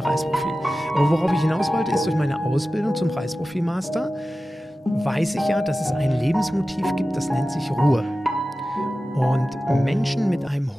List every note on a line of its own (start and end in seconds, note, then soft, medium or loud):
0.00 1.89 D#2 medium
0.00 0.49 A#2 soft
0.00 0.96 G3 medium
0.00 1.94 C#5 medium
0.00 1.94 D#5 medium
0.00 0.07 G5 medium
0.05 1.89 A#3 medium
0.05 1.58 G5 medium
0.05 0.37 A#5 medium
0.33 0.67 B5 loud
0.65 0.95 C#6 medium
0.96 1.90 D#3 medium
0.96 1.30 A#5 loud
1.28 1.58 G#5 medium
1.59 1.92 G5 medium
1.91 5.82 G#2 medium
1.91 4.82 G#5 medium
1.95 4.83 B4 medium
2.39 4.30 D#3 soft
2.87 4.82 B3 medium
3.84 5.82 D#4 medium
4.86 5.83 G#3 medium
5.37 5.84 D#5 medium
5.37 5.83 G5 medium
5.85 7.77 D#2 soft
5.85 6.32 D#5 soft
5.85 6.34 F#5 medium
6.34 6.80 F#5 soft
6.34 6.81 A#5 medium
6.83 7.78 F#3 soft
6.83 7.78 C#4 soft
6.83 7.78 D#4 soft
6.83 7.29 F#5 medium
6.83 7.28 A#5 medium
7.30 7.77 F5 soft
7.30 7.76 G#5 medium
7.78 9.67 G#2 soft
7.78 8.25 F#5 medium
7.78 8.29 A#5 medium
8.26 9.19 G#5 medium
8.26 9.18 B5 loud
8.76 9.67 G#3 soft
8.76 9.68 B3 soft
8.76 9.68 F#4 soft
9.22 9.65 F5 soft
9.22 9.66 G#5 medium
9.67 10.47 C#2 medium
9.67 10.47 C#5 soft
9.67 10.47 F5 medium